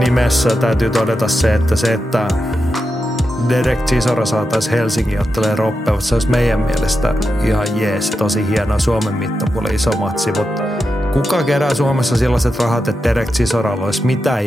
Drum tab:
HH |x-x-x-x-x-x-x-x-|x-x-x-x-x---x-x-|x-x-x-x-x---x-x-|x-x-x-x-x---x-x-|
CP |----x-------x---|----------------|----------------|----------------|
SD |-----------r----|----r-------r---|----r------rr---|----r------rr---|
BD |o--o------o---o-|o-----oo--o-----|------oo--o-----|o-----oo--o-----|